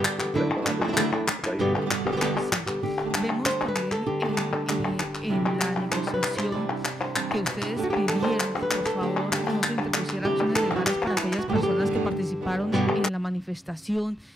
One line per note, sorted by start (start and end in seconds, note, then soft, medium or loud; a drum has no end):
0.00 0.35 D3 soft
0.00 0.19 D3 medium
0.00 0.35 G3 soft
0.00 0.35 B3 medium
0.00 0.34 G4 soft
0.04 0.19 G3 medium
0.04 0.18 G4 medium
0.04 clap loud
0.19 0.33 D3 soft
0.19 0.35 G3 soft
0.19 0.35 B3 medium
0.19 0.34 G4 medium
0.19 clap medium
0.34 0.50 D3 loud
0.34 0.50 F#3 medium
0.34 0.50 A3 loud
0.34 0.50 D4 loud
0.34 0.48 E4 loud
0.34 muted nylon-string guitar stroke medium
0.50 0.65 A3 medium
0.50 0.65 D4 medium
0.50 0.65 E4 medium
0.50 clap soft
0.57 0.61 F#3 soft
0.57 0.61 A3 soft
0.57 0.61 D4 soft
0.57 0.62 E4 soft
0.62 0.66 F#3 soft
0.62 0.66 A3 medium
0.62 0.66 D4 medium
0.62 0.66 E4 medium
0.62 muted nylon-string guitar stroke medium
0.66 0.81 D3 medium
0.66 0.82 F#3 medium
0.66 0.82 A3 medium
0.66 0.82 D4 medium
0.66 0.81 E4 medium
0.66 clap medium
0.82 0.87 F#3 soft
0.82 0.88 A3 soft
0.82 0.85 D4 soft
0.82 0.88 D4 soft
0.82 0.84 E4 soft
0.82 0.88 E4 medium
0.88 0.92 F#3 medium
0.88 0.92 A3 medium
0.88 0.93 D4 medium
0.88 0.93 E4 medium
0.93 0.97 F#3 medium
0.93 0.97 A3 medium
0.93 0.97 D4 medium
0.93 0.97 E4 medium
0.97 1.12 D3 medium
0.97 1.13 F#3 medium
0.97 1.13 A3 medium
0.97 1.13 D4 medium
0.97 1.12 E4 medium
0.97 clap loud
1.13 1.28 A3 soft
1.13 1.28 D4 soft
1.13 1.28 E4 soft
1.13 clap medium
1.28 muted nylon-string guitar stroke medium
1.28 clap loud
1.44 1.60 A3 soft
1.44 1.59 D4 medium
1.44 1.59 E4 medium
1.44 clap medium
1.59 1.74 G2 medium
1.59 1.74 B2 medium
1.59 1.74 D3 loud
1.59 1.75 G3 medium
1.59 1.75 B3 medium
1.59 1.74 G4 loud
1.59 muted nylon-string guitar stroke medium
1.77 1.80 B2 soft
1.77 1.80 D3 soft
1.77 1.81 G3 soft
1.77 1.81 B3 soft
1.77 1.81 G4 soft
1.81 1.85 B2 medium
1.81 1.85 D3 medium
1.81 1.85 G3 medium
1.81 1.86 B3 medium
1.81 1.86 G4 medium
1.86 1.89 B2 medium
1.86 1.90 D3 medium
1.86 1.90 G3 medium
1.86 1.90 B3 medium
1.86 1.90 G4 medium
1.90 2.05 G2 medium
1.90 2.05 B2 medium
1.90 2.05 D3 medium
1.90 2.06 G3 medium
1.90 2.05 B3 medium
1.90 2.04 G4 medium
1.90 muted nylon-string guitar stroke medium
1.90 clap medium
2.06 2.11 B2 soft
2.06 2.11 D3 soft
2.06 2.09 G3 soft
2.06 2.12 G3 soft
2.06 2.08 B3 soft
2.06 2.12 B3 soft
2.06 2.08 G4 soft
2.06 2.12 G4 soft
2.12 2.16 B2 soft
2.12 2.16 D3 medium
2.12 2.16 G3 medium
2.12 2.17 B3 medium
2.12 2.17 G4 medium
2.17 2.21 B2 medium
2.17 2.21 D3 medium
2.17 2.21 G3 medium
2.17 2.21 B3 medium
2.17 2.21 G4 medium
2.21 2.36 G2 medium
2.21 2.36 B2 medium
2.21 2.36 D3 medium
2.21 2.36 G3 medium
2.21 2.36 B3 medium
2.21 2.35 G4 medium
2.21 clap medium
2.36 2.51 D3 soft
2.36 2.51 G3 soft
2.36 2.51 B3 soft
2.36 2.51 G4 soft
2.36 clap soft
2.52 muted nylon-string guitar stroke medium
2.52 clap loud
2.66 2.81 D3 soft
2.66 2.83 G3 soft
2.66 2.82 B3 medium
2.66 2.82 G4 medium
2.66 clap medium
2.82 4.06 D3 medium
2.82 3.45 G4 medium
2.82 muted nylon-string guitar stroke medium
2.98 3.04 D3 soft
2.98 3.04 A3 soft
2.98 3.05 D4 soft
2.98 3.05 G4 soft
2.98 clap soft
3.05 3.08 D3 soft
3.05 3.09 A3 medium
3.05 3.09 D4 soft
3.05 3.09 G4 soft
3.10 3.13 D3 medium
3.10 3.13 A3 medium
3.10 3.14 D4 medium
3.10 3.14 G4 medium
3.14 3.29 D3 medium
3.14 4.37 G3 medium
3.14 3.29 A3 medium
3.14 3.28 D4 medium
3.14 3.28 G4 medium
3.14 3.45 A4 medium
3.14 clap medium
3.29 3.44 A3 soft
3.29 3.44 D4 soft
3.29 3.44 G4 soft
3.44 3.59 D3 medium
3.44 3.60 A3 medium
3.44 3.59 D4 medium
3.44 3.59 G4 medium
3.44 3.68 C5 loud
3.44 clap medium
3.60 3.74 A3 soft
3.60 3.75 D4 soft
3.60 3.75 G4 soft
3.68 3.91 B4 medium
3.75 muted nylon-string guitar stroke medium
3.75 clap medium
3.92 4.38 A4 medium
3.92 clap medium
4.07 5.61 D3 medium
4.07 4.69 G4 medium
4.07 muted nylon-string guitar stroke medium
4.24 4.27 D3 soft
4.24 4.27 A3 soft
4.24 4.28 D4 soft
4.24 4.28 G4 soft
4.28 4.32 D3 medium
4.28 4.32 A3 medium
4.28 4.32 D4 medium
4.28 4.33 G4 medium
4.33 4.36 D3 medium
4.33 4.36 A3 medium
4.33 4.37 D4 medium
4.33 4.37 G4 medium
4.37 4.52 D3 medium
4.37 5.61 G3 medium
4.37 4.52 A3 medium
4.37 4.53 D4 medium
4.37 4.52 G4 medium
4.37 clap medium
4.53 4.67 A3 soft
4.53 4.68 D4 soft
4.53 4.68 G4 soft
4.53 5.00 A4 soft
4.53 clap medium
4.68 4.83 D3 medium
4.68 4.83 A3 medium
4.68 4.83 D4 medium
4.68 4.82 G4 medium
4.68 clap medium
4.83 4.98 A3 soft
4.83 4.98 D4 soft
4.83 4.98 G4 soft
4.99 5.30 G4 medium
4.99 5.29 A4 soft
4.99 muted nylon-string guitar stroke medium
4.99 clap medium
5.15 clap medium
5.29 5.45 C3 medium
5.29 5.45 E3 medium
5.29 5.45 G3 medium
5.29 5.45 D4 medium
5.29 5.44 E4 medium
5.29 5.45 G4 medium
5.45 5.60 G3 soft
5.45 5.61 D4 soft
5.45 5.60 E4 soft
5.45 5.76 G4 medium
5.61 6.85 G3 medium
5.61 5.91 A4 medium
5.61 muted nylon-string guitar stroke medium
5.61 clap medium
5.76 5.91 G3 soft
5.76 5.92 D4 soft
5.76 5.91 E4 soft
5.91 6.07 C3 medium
5.91 6.07 E3 medium
5.91 6.07 G3 medium
5.91 6.06 D4 medium
5.91 6.06 E4 medium
5.91 6.13 C5 loud
5.91 clap medium
6.07 6.22 G3 soft
6.07 6.22 D4 soft
6.07 6.22 E4 soft
6.14 6.37 B4 medium
6.23 6.57 D4 medium
6.23 6.53 E4 soft
6.23 muted nylon-string guitar stroke medium
6.23 clap medium
6.37 6.53 G3 soft
6.37 6.54 D4 soft
6.37 6.53 E4 medium
6.37 6.52 C5 loud
6.37 clap medium
6.52 6.68 C3 medium
6.52 6.69 E3 medium
6.52 6.69 G3 medium
6.52 6.69 D4 medium
6.52 6.67 E4 medium
6.52 6.99 D5 loud
6.69 6.84 G3 soft
6.69 6.84 D4 soft
6.69 6.84 E4 soft
6.85 8.08 G3 medium
6.85 muted nylon-string guitar stroke soft
6.85 clap medium
7.00 7.15 G3 soft
7.00 7.15 D4 soft
7.00 7.15 E4 soft
7.00 7.76 C5 soft
7.15 7.30 C3 medium
7.15 7.30 E3 medium
7.15 7.31 G3 medium
7.15 7.31 D4 medium
7.15 7.29 E4 medium
7.15 clap medium
7.31 7.46 G3 soft
7.31 7.46 D4 soft
7.31 7.46 E4 soft
7.31 clap medium
7.46 7.61 B2 medium
7.46 muted nylon-string guitar stroke medium
7.46 clap medium
7.62 7.77 C3 medium
7.62 7.77 G3 soft
7.62 7.77 D4 soft
7.62 7.77 E4 soft
7.62 clap medium
7.78 7.92 D3 medium
7.78 7.93 A3 medium
7.78 7.92 D4 medium
7.78 7.92 G4 medium
7.84 7.90 F#4 medium
7.93 8.08 A3 soft
7.93 8.08 D4 soft
7.93 8.07 G4 soft
8.08 9.32 G3 medium
8.08 8.14 A3 soft
8.08 8.14 D4 soft
8.08 8.15 G4 soft
8.08 8.55 A4 loud
8.08 clap medium
8.15 8.18 D3 soft
8.15 8.18 A3 soft
8.15 8.19 D4 soft
8.15 8.19 G4 soft
8.19 8.22 D3 medium
8.19 8.23 A3 medium
8.19 8.23 D4 medium
8.19 8.24 G4 medium
8.19 8.62 C5 loud
8.23 8.37 D3 medium
8.23 8.38 A3 medium
8.23 8.38 D4 medium
8.23 8.38 G4 medium
8.23 clap soft
8.39 muted nylon-string guitar stroke medium
8.39 clap medium
8.54 8.69 A3 soft
8.54 8.70 D4 soft
8.54 8.69 G4 soft
8.63 9.17 B4 medium
8.70 8.99 D3 soft
8.70 9.00 A3 soft
8.70 9.01 D4 medium
8.70 9.01 G4 medium
8.70 clap medium
8.86 9.03 A4 loud
8.86 clap medium
9.01 9.16 D3 medium
9.01 9.16 A3 medium
9.01 9.16 D4 medium
9.01 9.15 G4 medium
9.16 9.32 A3 soft
9.16 9.31 D4 medium
9.16 9.30 G4 soft
9.31 9.37 D3 soft
9.31 11.49 G3 medium
9.31 9.37 A3 soft
9.31 9.34 D4 soft
9.31 9.38 D4 soft
9.31 9.34 G4 soft
9.31 9.38 G4 soft
9.31 clap medium
9.38 9.41 D3 medium
9.38 9.42 A3 medium
9.38 9.42 D4 soft
9.38 9.43 G4 medium
9.43 9.46 D3 medium
9.43 9.46 A3 medium
9.43 9.47 D4 medium
9.43 9.47 G4 medium
9.47 9.62 D3 medium
9.47 9.62 A3 medium
9.47 9.62 D4 medium
9.47 9.62 G4 medium
9.47 10.25 D5 soft
9.47 clap medium
9.63 muted nylon-string guitar stroke medium
9.63 clap medium
9.78 9.93 A3 soft
9.78 9.93 D4 soft
9.78 9.93 G4 soft
9.78 clap medium
9.94 10.24 D3 soft
9.94 10.24 A3 medium
9.94 10.25 D4 medium
9.94 10.25 G4 medium
9.94 clap medium
10.09 clap medium
10.24 10.39 C3 medium
10.24 10.40 E3 medium
10.24 10.40 G3 medium
10.24 10.39 D4 medium
10.24 10.39 E4 medium
10.24 10.56 G4 loud
10.40 10.55 G3 soft
10.40 10.54 D4 soft
10.40 10.53 E4 soft
10.55 11.47 E3 medium
10.55 10.61 G3 soft
10.55 10.61 D4 soft
10.55 10.61 E4 soft
10.55 10.76 A4 loud
10.55 clap medium
10.61 10.65 E3 soft
10.61 10.65 G3 soft
10.61 10.65 D4 soft
10.61 10.66 E4 soft
10.66 10.70 E3 medium
10.66 10.70 G3 medium
10.66 10.70 D4 medium
10.66 10.70 E4 medium
10.71 10.85 C3 medium
10.71 10.85 E3 medium
10.71 10.85 G3 medium
10.71 10.85 D4 medium
10.71 10.86 E4 medium
10.76 10.86 F#4 medium
10.86 11.07 G4 loud
10.86 muted nylon-string guitar stroke medium
10.86 clap medium
11.02 clap medium
11.07 11.18 F#4 medium
11.17 11.48 E3 soft
11.17 11.48 G3 medium
11.17 11.48 D4 medium
11.17 11.48 E4 medium
11.17 clap medium
11.33 clap medium
11.39 11.49 F#4 loud
11.48 11.63 G2 medium
11.48 11.63 A2 medium
11.48 11.64 D3 medium
11.48 11.64 G3 medium
11.48 11.63 B3 medium
11.48 11.94 D4 medium
11.48 11.63 G4 medium
11.55 11.63 A4 medium
11.63 11.80 D3 soft
11.63 11.79 G3 soft
11.63 11.79 B3 soft
11.63 12.73 G4 loud
11.79 11.84 A2 soft
11.79 11.85 D3 soft
11.79 11.83 G3 soft
11.79 11.82 B3 soft
11.79 11.85 B3 soft
11.79 11.81 G4 soft
11.79 11.86 G4 soft
11.86 11.89 A2 soft
11.86 11.89 D3 medium
11.86 11.90 G3 medium
11.86 11.90 B3 medium
11.86 11.90 G4 medium
11.90 11.94 A2 medium
11.90 11.94 D3 medium
11.90 11.94 G3 medium
11.90 11.94 B3 medium
11.90 11.95 G4 medium
11.95 12.09 G2 medium
11.95 12.09 A2 medium
11.95 12.09 D3 medium
11.95 12.10 G3 medium
11.95 12.10 B3 medium
11.95 12.42 D4 medium
11.95 12.10 G4 medium
12.10 muted nylon-string guitar stroke medium
12.41 12.72 D3 soft
12.41 12.72 G3 soft
12.41 12.72 B3 medium
12.41 12.72 D4 soft
12.41 12.73 G4 medium
12.72 12.87 G2 medium
12.72 12.88 B2 medium
12.72 12.88 D3 medium
12.72 12.88 G3 medium
12.72 12.87 B3 medium
12.72 12.87 G4 medium
12.88 13.02 D3 soft
12.88 13.03 G3 soft
12.88 13.03 B3 medium
12.88 13.03 G4 soft
13.03 13.10 D3 soft
13.03 13.10 G3 soft
13.03 13.10 B3 soft
13.03 13.10 G4 soft
13.03 clap medium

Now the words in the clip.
persona de, de, de este país. Sí. Vemos también en, eh, en la negociación que ustedes pidieron que por favor no se interpusiera acciones legales para aquellas personas que participaron en la manifestación